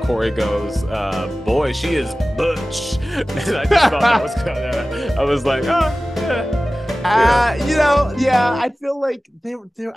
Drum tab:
CC |--------|--------|--------|--------|
HH |xxxxxxxx|xxxxxxxx|xxxxxxxx|xxxxxx--|
SD |--o---o-|--o---o-|--o---o-|--o---oo|
BD |o---o---|o---o---|o---o---|o---o---|

CC |x-------|--------|
HH |--o-o-o-|o-o-o-o-|
SD |--o---o-|--o---o-|
BD |o---o---|o---o---|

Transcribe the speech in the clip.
Corey goes, uh, boy, she is butch. And I just thought that was kind of I was like, oh, eh. Uh, you know, yeah, I feel like there, there.